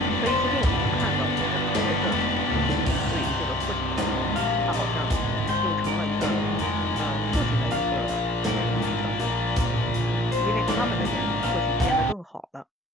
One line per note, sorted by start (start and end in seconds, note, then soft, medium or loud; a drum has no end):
0.00 0.16 F1 loud
0.00 0.28 G2 medium
0.00 0.28 D3 medium
0.00 0.28 G3 medium
0.00 0.29 G3 medium
0.00 0.27 B3 medium
0.00 0.28 B3 medium
0.00 0.26 D4 medium
0.00 0.27 D4 medium
0.00 0.25 G4 medium
0.00 0.26 G4 medium
0.00 0.26 D5 medium
0.26 0.53 F1 medium
0.26 0.62 G3 medium
0.26 0.63 B3 medium
0.26 0.63 D4 medium
0.26 0.64 G4 medium
0.26 0.63 C5 medium
0.26 ride medium
0.62 0.90 G1 loud
0.62 1.37 G2 medium
0.62 1.38 D3 loud
0.62 1.01 G3 loud
0.62 0.99 B3 loud
0.62 0.98 D4 loud
0.62 0.97 G4 loud
0.62 2.09 B4 medium
0.62 kick loud
0.62 ride loud
0.98 1.28 G1 medium
0.98 1.75 G3 medium
0.98 1.74 B3 medium
0.98 1.73 D4 medium
0.98 1.73 G4 medium
0.98 ride medium
1.37 1.65 G1 medium
1.37 1.75 G3 medium
1.37 1.74 B3 medium
1.37 1.74 D4 medium
1.37 1.73 G4 medium
1.37 ride medium
1.74 2.02 G1 loud
1.74 2.51 G2 medium
1.74 2.50 D3 medium
1.74 2.09 G3 medium
1.74 2.11 B3 medium
1.74 2.12 D4 medium
1.74 2.13 G4 medium
1.74 snare loud
1.74 ride loud
2.11 2.39 F1 loud
2.11 2.49 G3 medium
2.11 2.48 B3 medium
2.11 2.47 D4 medium
2.11 2.46 G4 medium
2.11 ride medium
2.47 2.85 G3 medium
2.47 2.85 B3 medium
2.47 2.84 D4 medium
2.47 2.83 G4 medium
2.47 high tom medium
2.51 2.77 D1 medium
2.69 snare loud
2.84 3.20 C1 medium
2.84 3.99 C2 medium
2.84 3.99 G2 loud
2.84 4.00 C3 loud
2.84 kick loud
2.84 crash loud
3.23 3.57 C1 medium
3.23 4.36 C3 medium
3.23 closed hi-hat medium
3.60 3.95 C1 medium
3.60 5.11 G3 medium
3.60 closed hi-hat medium
3.97 4.32 C1 loud
3.97 4.36 C2 medium
3.97 4.37 G2 medium
3.97 4.37 C3 medium
3.97 4.35 D#5 medium
3.97 snare loud
3.97 closed hi-hat loud
4.36 4.70 A#1 medium
4.36 4.72 C2 medium
4.36 4.73 G2 medium
4.36 4.73 C3 medium
4.36 4.74 F5 medium
4.36 closed hi-hat medium
4.73 5.06 A#1 medium
4.73 5.08 C2 medium
4.73 5.09 G2 medium
4.73 5.09 C3 medium
4.73 5.44 D#5 medium
4.73 closed hi-hat medium
5.10 5.44 G#1 medium
5.10 6.20 G#2 loud
5.10 6.21 D#3 loud
5.10 6.21 G#3 loud
5.10 kick loud
5.10 closed hi-hat loud
5.47 5.81 G#1 loud
5.47 6.59 G#3 medium
5.47 5.83 C5 medium
5.47 closed hi-hat medium
5.84 6.18 G#1 medium
5.84 7.35 D#4 medium
5.84 6.21 A#4 medium
5.84 closed hi-hat medium
6.21 6.55 G#1 loud
6.21 6.58 G#2 medium
6.21 6.59 D#3 medium
6.21 6.59 G#3 loud
6.21 6.61 G#4 medium
6.21 snare loud
6.21 closed hi-hat medium
6.59 6.93 F1 medium
6.59 6.97 G#2 medium
6.59 6.98 D#3 medium
6.59 6.97 G#3 medium
6.59 6.95 A#4 medium
6.59 closed hi-hat medium
6.95 7.29 A1 medium
6.95 7.32 G#2 medium
6.95 7.33 G#3 loud
6.95 closed hi-hat medium
6.99 7.33 D#3 medium
7.33 7.67 A#1 medium
7.33 8.43 A#2 loud
7.33 8.44 F3 medium
7.33 8.45 A#3 loud
7.33 kick loud
7.33 closed hi-hat loud
7.71 8.04 A#1 loud
7.71 8.84 D4 medium
7.71 8.42 F5 loud
7.71 closed hi-hat medium
8.08 8.42 A#1 medium
8.08 9.95 F4 medium
8.08 closed hi-hat medium
8.44 8.79 A#1 medium
8.44 8.81 A#2 medium
8.44 8.82 F3 medium
8.44 8.82 A#3 medium
8.44 9.17 A#4 medium
8.44 snare loud
8.44 closed hi-hat medium
8.82 9.16 G#1 medium
8.82 9.18 A#2 medium
8.82 9.19 F3 medium
8.82 9.19 A#3 medium
8.82 9.95 D4 medium
8.82 closed hi-hat medium
9.19 9.53 A#1 medium
9.19 9.56 A#2 loud
9.19 9.57 F3 medium
9.19 9.57 A#3 medium
9.19 closed hi-hat medium
9.56 9.90 A#1 medium
9.56 10.66 A#2 medium
9.56 10.67 F3 loud
9.56 10.68 A#3 loud
9.56 kick loud
9.56 closed hi-hat loud
9.94 10.28 A#1 medium
9.94 11.07 D4 medium
9.94 closed hi-hat medium
10.31 10.65 A#1 medium
10.31 11.81 F4 medium
10.31 10.66 C5 medium
10.31 closed hi-hat medium
10.67 11.02 A#1 loud
10.67 11.03 A#2 medium
10.67 11.04 F3 medium
10.67 11.05 A#3 loud
10.67 11.43 D5 medium
10.67 snare loud
10.67 closed hi-hat medium
11.04 11.39 G#1 medium
11.04 11.43 A#2 medium
11.04 11.43 F3 medium
11.04 11.44 A#3 loud
11.04 11.82 D4 medium
11.04 closed hi-hat medium
11.43 11.77 A#1 medium
11.43 11.78 A#2 medium
11.43 11.79 F3 medium
11.43 11.79 A#3 loud
11.43 11.80 F5 loud
11.43 closed hi-hat medium
11.79 12.13 C1 medium
11.79 12.13 C2 loud
11.79 12.13 G2 loud
11.79 12.13 C3 loud
11.79 12.13 G5 loud
11.79 kick loud
11.79 closed hi-hat loud